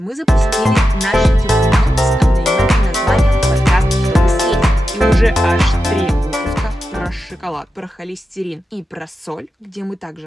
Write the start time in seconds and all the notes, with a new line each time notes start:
0.28 A1 A3 G4 A4 C5 E5 A5, kick, closed hi-hat, shaker
0.40 E5, snare, shaker
0.52 A3 G4 A4 C5 E5 A5, snare, closed hi-hat, open hi-hat, shaker
0.65 A2 A3 G4 A4 C5 E5 C6, shaker
0.76 kick, snare, clap, closed hi-hat, shaker
0.90 shaker
1.01 B5, closed hi-hat, open hi-hat, shaker
1.14 E1 A3 C4 G4 A4 C5 E5 A5, shaker
1.25 kick, closed hi-hat, shaker
1.38 shaker
1.49 A1 A3 G4 A4 C5 E5 A5, cross-stick, closed hi-hat, open hi-hat, shaker
1.63 shaker
1.73 kick, snare, clap, closed hi-hat, shaker
1.86 C2, shaker
1.98 C4 G4 A#4 C5 E5 A#5, closed hi-hat, open hi-hat, shaker
2.11 shaker
2.22 C2 C4 G4 A#4 C5 E5 A#5, kick, closed hi-hat, shaker
2.26 G4
2.35 shaker
2.46 C4 D4 G4 A#4 C5 E5 C6, closed hi-hat, open hi-hat, shaker
2.59 G1 C4 G4 A#4 C5 D5 E5 A#5, shaker
2.70 kick, snare, clap, closed hi-hat, shaker
2.83 snare, shaker
2.94 A3, closed hi-hat, open hi-hat, shaker
3.07 G1 C4 D4 G4 A#4 C5 E5 A5, snare, shaker
3.19 kick, closed hi-hat, shaker
3.32 shaker
3.43 C2, cross-stick, closed hi-hat, open hi-hat, shaker
3.56 snare, shaker
3.67 kick, snare, clap, closed hi-hat, shaker
3.80 C2, shaker
3.91 closed hi-hat, open hi-hat, shaker
4.04 snare, shaker
4.15 F2 F3 F4 A4 C5 E5 A5, kick, closed hi-hat, shaker
4.28 snare, shaker
4.39 F3 F4 A4 C5 E5 A5, snare, closed hi-hat, open hi-hat, shaker
4.52 F1 F3 F4 A4 C5 E5 A5, shaker
4.59 C5
4.63 kick, snare, clap, closed hi-hat, shaker
4.77 shaker
4.88 closed hi-hat, open hi-hat, shaker
5.01 C2 F3 C4 F4 A4 C5 E5 G5 A5, shaker
5.12 kick, closed hi-hat, shaker
5.25 shaker
5.36 F2 F3 F4 A4 C5 E5 A5, cross-stick, closed hi-hat, open hi-hat, shaker
5.50 shaker
5.60 kick, snare, clap, closed hi-hat, shaker
5.73 F2, shaker
5.85 D3 F4 A4 C5 E5 A5, closed hi-hat, open hi-hat, shaker
5.98 shaker
6.09 D2 D3 D4 F4 A4 C5 D5 A5, kick, closed hi-hat, shaker
6.22 shaker
6.33 D3 D4 F4 A4 C5 D5 B5, closed hi-hat, open hi-hat, shaker
6.46 D1 D3 F4 A4 C5 D5 A5, shaker
6.54 A4, kick, snare, clap, closed hi-hat, shaker
6.70 snare, shaker
6.81 closed hi-hat, open hi-hat, shaker
6.94 A1 D3 F4 A4 C5 D5 E5 G5, snare, shaker
7.06 kick, closed hi-hat, shaker
7.19 shaker
7.30 D2, cross-stick, closed hi-hat, open hi-hat, shaker
7.43 snare, shaker
7.54 kick, snare, clap, closed hi-hat, shaker
7.67 D2, shaker
7.78 closed hi-hat, open hi-hat, shaker
7.91 snare, shaker